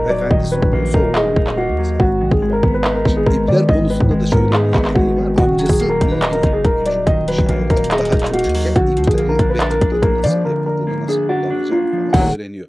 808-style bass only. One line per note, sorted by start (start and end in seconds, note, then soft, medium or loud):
0.00 0.29 D#1 loud
0.31 0.61 D#1 loud
0.62 0.72 D#1 loud
0.73 0.93 A#1 loud
0.94 1.35 D#1 loud
1.36 1.70 D#1 loud
1.68 1.98 D#2 medium
2.00 2.22 G#1 loud
2.21 2.31 B1 loud
2.31 2.62 G#1 loud
2.63 3.04 G#1 loud
3.05 3.26 G#1 loud
3.26 3.49 G#1 loud
3.48 3.68 D#3 loud
3.69 3.99 G#1 loud
4.01 4.11 G#2 loud
4.11 4.31 G#1 loud
4.32 4.73 G#2 loud
4.74 4.95 G#1 loud
4.96 5.36 G#1 loud
5.38 5.60 D#1 loud
5.59 5.69 F#1 loud
5.69 6.00 D#1 loud
6.01 6.42 D#1 loud
6.43 6.64 F#1 loud
6.64 7.05 D#1 loud
7.07 7.37 D#1 loud
7.38 7.48 D#1 loud
7.49 7.69 A#1 loud
7.70 8.11 D#1 loud
8.12 8.46 D#1 loud
8.44 8.74 D#2 loud
8.76 8.98 A#1 loud
8.97 9.07 D2 loud
9.08 9.38 A#1 loud
9.39 9.80 A#1 loud
9.81 10.02 A#1 loud
10.03 10.25 A#1 loud
10.24 10.44 F3 loud
12.14 12.36 D#1 loud